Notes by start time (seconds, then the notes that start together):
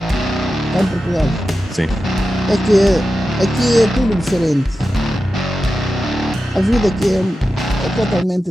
Already playing: A2 E3
0.09 B0 B1 F#2 B2, kick, crash
0.52 D1 D2 A2 D3
0.79 B0 B1 F#2, crash
1.19 A1 A2 E3, kick
1.34 B0 B1 F#2
1.48 snare, crash
1.69 muted picked electric bass stroke, muted distorted electric guitar stroke
1.89 B0 B1 F#2, kick
2.03 B0 B1 F#2 B2
2.18 kick, crash
2.87 kick, crash
3.26 D1 D2 A2 D3
3.57 crash
3.76 B0 B1 F#2
3.96 B0 B1 F#2, kick
4.12 B0 B1 F#2
4.26 snare, crash
4.66 kick
4.80 B0 B1 F#2, snare
4.95 D1 D2 A2, kick, crash
5.15 B0 B1 F#2
5.34 F#1 F#2 C#3 F#3
5.63 B0 B1 F#2 B2, kick, crash
6.04 D1 D2 A2 D3
6.32 B0 B1 F#2, crash
6.72 A1 A2 E3, kick
6.87 B0 B1 F#2
7.01 snare, crash
7.21 muted picked electric bass stroke, muted distorted electric guitar stroke
7.41 B0 B1 F#2, kick
7.55 B0 B1 F#2 B2, snare
7.70 kick, crash